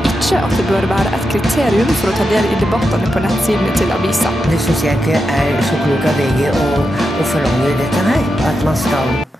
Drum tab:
CC |x---x---x---x---|x---x---x---x---|x---x---x---x---|x---x---x---x---|
SD |o---o---o---o-oo|o---o---o---o---|o---o---o---o---|o---o---o---o---|
BD |o---o---o---o---|o-----o-o-o-----|o-----o-o-o---o-|------o-o-o-----|

CC |x---x---x---x---|
SD |o---o---o---o---|
BD |o-----o-o-o-----|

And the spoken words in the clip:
ikke at det bør være et kriterium for å ta del i debattene på nettsidene til avisa. Det syns jeg ikke er så klok av VG å, å forlange dette her. At man skal